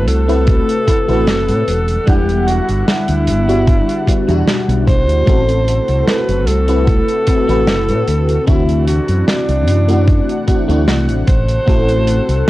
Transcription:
Already playing: C3 A3 C4 E4 F#4 A4 F#5
0.08 C2 A4, closed hi-hat
0.28 A3 C4 E4 F#4 B4, closed hi-hat
0.47 kick, closed hi-hat
0.69 closed hi-hat
0.87 A3 C4 E4 F#4 B4, kick, closed hi-hat
1.08 A1 A3 C4 E4 F#4 B4, closed hi-hat
1.27 F#1, snare, closed hi-hat
1.49 A2, closed hi-hat
1.68 E1 D3 G3 E4, closed hi-hat
1.88 closed hi-hat
2.06 E1 G3 B3 D4 E4 G4 F#5, kick, closed hi-hat
2.29 closed hi-hat
2.48 F#4, closed hi-hat
2.69 G1, closed hi-hat
2.87 E4, snare, closed hi-hat
3.08 D2, closed hi-hat
3.27 G1 D4, closed hi-hat
3.48 G3 B3 D4 E4 F#4, closed hi-hat
3.67 kick, closed hi-hat
3.89 closed hi-hat
4.07 G3 B3 D4 E4 F#4, kick, closed hi-hat
4.27 E2 B2 G3 D4 E4 F#4, closed hi-hat
4.48 snare, closed hi-hat
4.68 B1, closed hi-hat
4.87 C5, kick, closed hi-hat
5.09 D2, closed hi-hat
5.26 A1 C3 A3 C4 E4 F#4 A4, kick, closed hi-hat
5.49 closed hi-hat
5.68 closed hi-hat
5.88 C2, closed hi-hat
6.07 B4, snare, closed hi-hat
6.29 F#1, closed hi-hat
6.47 C2 A4, closed hi-hat
6.68 A3 C4 E4 F#4 B4, closed hi-hat
6.87 kick, closed hi-hat
7.08 closed hi-hat
7.27 A3 C4 E4 F#4 B4, kick, closed hi-hat
7.47 A1 A3 C4 E4 F#4 B4, closed hi-hat
7.67 F#1, snare, closed hi-hat
7.88 A2, closed hi-hat
8.08 D2, closed hi-hat
8.29 closed hi-hat
8.46 D2 E3 A3 C4 D4 E4 F#4 F#5, kick, closed hi-hat
8.69 closed hi-hat
8.88 F#4, closed hi-hat
9.08 F#2, closed hi-hat
9.27 D4, snare, closed hi-hat
9.49 C2, closed hi-hat
9.68 F#2, closed hi-hat
9.88 A3 C4 D4 E4 F#4, closed hi-hat
10.08 kick, closed hi-hat
10.29 closed hi-hat
10.47 A3 C4 D4 E4 F#4, kick, closed hi-hat
10.68 D2 A3 C4 D4 E4 F#4, closed hi-hat
10.88 C2, snare, closed hi-hat
11.09 A1, closed hi-hat
11.27 A1 C3 A3 A4 C5, kick, closed hi-hat
11.48 closed hi-hat
11.66 A1 A3 C4 E4 F#4 A4, kick, closed hi-hat
11.89 closed hi-hat
12.07 closed hi-hat
12.29 C2, closed hi-hat

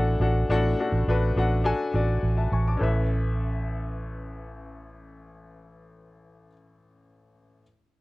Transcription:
Already playing: A1 A2 D4 F#4 A4 F#5 G#5
0.20 A1 D4 F#4 A4 F#5
0.49 A1 A2 D4 F#4 A4 F#5
0.80 D4 F#4 A4 F#5
0.92 A1
1.08 A1 D4 F#4 A4 B4
1.36 A1 D4 F#4 A4 F#5
1.64 D4 F#4 A4 G#5
1.94 A1 D4 F#4 A4 D5
2.23 A1
2.37 E5 A5
2.52 A1 G#5 C#6
2.67 A5 D6
2.77 A1 C#4 A4
2.81 B4 E5

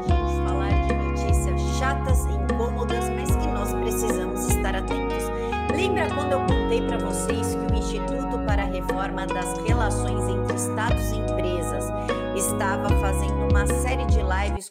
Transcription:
Already playing: F#3 B3
0.06 C#2 C#3 G#3 D#4 F4 F5 G#5 C#6, kick, closed hi-hat
0.11 F4 B4
0.48 G#3, closed hi-hat
0.70 C#2 F4, kick
0.89 G#3 B3 F4, cross-stick, closed hi-hat
1.29 C#2, kick
1.68 F4, closed hi-hat
2.09 C#2, kick
2.49 G#3 B3, cross-stick, closed hi-hat
2.89 F#4, closed hi-hat
3.27 G#1 G#2 G#3 B3 D#4 F#4 F#5 D#6, kick, closed hi-hat
3.31 A#4
3.68 F#3, closed hi-hat
4.09 F#3 B3 D#4, cross-stick, closed hi-hat
4.49 G#1 G#4, kick
4.88 C#4 A#4, closed hi-hat
5.10 D#4
5.50 D#2 G#4
5.67 G#2 F#3 G#3 B3 D#4 F#4 G#4, cross-stick, closed hi-hat
6.04 G#4
6.09 F#4, closed hi-hat
6.46 F#1 F#2 F#3 C#4 E4 G#4 C#5 A#5 E6, kick, closed hi-hat
6.51 A#4 C#5
6.88 E3, closed hi-hat
7.00 closed hi-hat
7.10 closed hi-hat
7.19 closed hi-hat
7.28 F#2 E3 A#3 C#4, cross-stick, closed hi-hat
7.50 F#1
7.69 F#1, kick
8.08 C#4, closed hi-hat
8.31 A#1
8.49 F#1, kick
8.88 E3 C#4, cross-stick, closed hi-hat
9.29 B4, closed hi-hat
9.42 closed hi-hat
9.55 closed hi-hat
9.66 G#1 G#2 G#3 B3 D#4 F#4 B4 G#5 D#6, kick, closed hi-hat
9.71 B4
10.08 F#3, closed hi-hat
10.48 F#3 B3 D#4, cross-stick, closed hi-hat
10.89 G#1 D#5, kick
11.28 D#4, closed hi-hat
12.08 F#3 B3 D#4 C#5, cross-stick, closed hi-hat
12.48 G#2 G#3 B3 F#4 G#4, closed hi-hat
12.86 C#2 C#3 G#3 D#4 F4 F5 C#6, kick, closed hi-hat
12.91 B4
13.28 G#3, closed hi-hat
13.50 C#2, kick
13.68 G#3 B3 F4, cross-stick, closed hi-hat
14.09 C#2, kick
14.48 F4, closed hi-hat

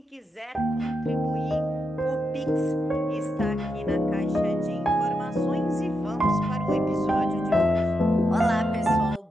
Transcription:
0.55 D#2 G5
1.05 D#3 C4 D#4 A#4
1.51 D#5
1.98 C5
2.46 D#3 C4 D#4 A#4
2.90 C#5
3.39 C#2
3.87 F3 B3 D#4 C#5
4.35 D#5
4.86 G#5
5.35 F3 B3 D#4 C#5
6.20 G#1 C6
6.68 G3 C4 D#4 D5
7.09 G5
7.52 F2 E5
7.99 F3 A3 B3 A4
8.40 F5
8.86 D2 A5

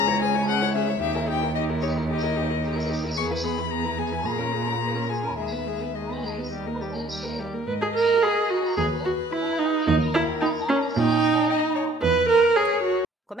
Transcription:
Already playing: C#2 A#5
0.07 E4 C#5
0.21 C#4 G#4 G#5
0.34 E4 C#5
0.47 C#4 G#4 F#5
0.62 E4 C#5
0.75 C#4 G#4 E5
0.87 E4 C#5
1.01 D#2 D#4 G4 E5
1.15 E4 A#4
1.28 D#4 G4 G5
1.42 E4 A#4
1.55 D#4 G4 D#5
1.69 E4 A#4
1.82 D#4 G4 C#5
1.96 E4 A#4
2.09 D#4 G4 D#5
2.23 E4 A#4
2.36 D#4 G4
2.49 E4 A#4
2.63 D#4 G4
2.75 E4 A#4
2.89 D#4 G4
3.03 E4 A#4
3.17 E2 B3 G#4 C#6
3.31 E4 B4
3.44 B3 G#4 B5
3.58 E4 B4
3.71 B3 G#4 A#5
3.84 E4 B4
3.98 B3 G#4 G#5
4.11 E4 B4
4.25 A#2 A#3 G#4 A#5
4.38 C#4 A#4
4.52 A#3 G#4
4.66 C#4 A#4
4.80 A#3 G#4
4.95 C#4 A#4
5.08 A#3 G#4 G#5
5.23 C#4 A#4
5.37 D#2 G#3 G#4 E5
5.52 B3 B4
5.66 G#3 G#4
5.80 B3 B4
5.95 G#3 G#4 D#5
6.09 B3 B4
6.23 G#3 G#4
6.38 B3 B4
6.52 G3 G4
6.66 A#3 A#4
6.80 G3 G4
6.95 A#3 A#4
7.09 G3 G4
7.24 A#3 A#4
7.39 G3 G4
7.52 A#3 A#4
7.67 G#2 B4 D#5
7.81 G#4
7.94 A#4
8.22 G#4 B5
8.50 F#4
8.77 D#2 G#4 B4
9.05 F#4
9.32 E4 B5
9.59 D#4
9.87 D#2 D#4 A#4
10.14 E4
10.41 D#4 G5
10.69 C#4
10.96 A#2 D#4 G5
11.50 D#5 G5
11.75 C#5
12.02 E2 B4
12.29 A#4
12.55 G#4 C#5 G#5
12.83 F#4

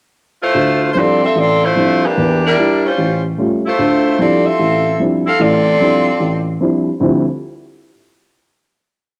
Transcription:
0.42 A3 E4 F4 C5
0.55 D2
0.93 F3 G3 C4 D4 E4 C5
0.98 C4 F4 A4 D5
1.24 C4 F4 A4 E5
1.36 A1 C4 F4 A4 D5
1.64 A3 E4 F4 C5
1.76 F3 G3 C4 D4 E4
2.06 E3 A#3 D4 G4
2.17 E2 E3
2.47 G3 D4 E4 A#4
2.57 G3 D4 E4
2.86 G3 C#4 F4 C5
2.98 A1
3.38 G3 A3 C#4 F4
3.66 A3 E4 F4 C5
3.79 D2 D3
4.19 F3 G3 C4 D4 E4 F4 A4 D5
4.46 C4 F4 A4 E5
4.59 A1
5.00 F3 G3 C4 D4 E4
5.27 C4 E4 A4 F5
5.40 A1 A2 C4 F4 A4 D5
5.80 F3 G3 C4 D4 E4
6.20 A1
6.60 F3 G3 C4 D4 E4
7.00 D2 D3 F3 G3 C4 E4

